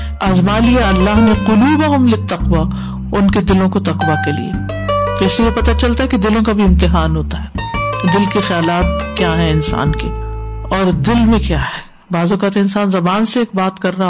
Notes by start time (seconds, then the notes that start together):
Already playing: D2 F5
0.26 C2
0.64 C5
0.83 D5
1.00 C5
1.15 G2 A#4
1.33 G2 C5
2.40 C2
3.28 G2
3.47 G2
4.01 G5
4.53 G1
4.69 E5
4.88 D5
5.07 B4
5.25 B4
5.42 D2
5.60 D2
6.67 D2
7.55 A1 A#5
7.74 A1 D5
7.93 C5
8.07 A#5
8.27 D5
8.43 C5
8.62 A#5
8.81 D2 D5
9.01 C5
9.18 A4
9.67 A1
9.86 A1
10.92 C2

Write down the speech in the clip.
آزما لیا اللہ نے قلوب تقوا ان کے دلوں کو تقوا کے لیے۔ تو اس سے یہ پتا چلتا ہے کہ دلوں کا بھی امتحان ہوتا ہے۔ دل کے خیالات کیا ہے انسان کے؟ اور دل میں کیا ہے؟ بازو کا تو انسان زبان سے ایک بات کر رہا